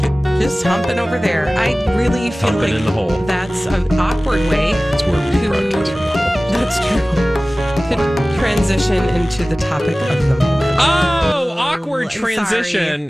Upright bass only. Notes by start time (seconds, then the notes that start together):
Already playing: C#2
0.44 F2
1.46 A#1
1.87 C#2
2.07 D#2
3.09 A#1
3.70 F1
4.72 A#1
5.12 D2
5.33 D#2
6.35 A#1
6.95 A#1
7.97 D#2
8.37 A#1
8.57 G#1
9.59 G#2
10.20 C#2
11.22 F#2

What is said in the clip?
Just humping over there. I really feel Humping like in the hole. that's an awkward way. It's where we To- broadcast from the hole. That's true. To Why? transition into the topic of the moment. Oh, awkward I'm transition.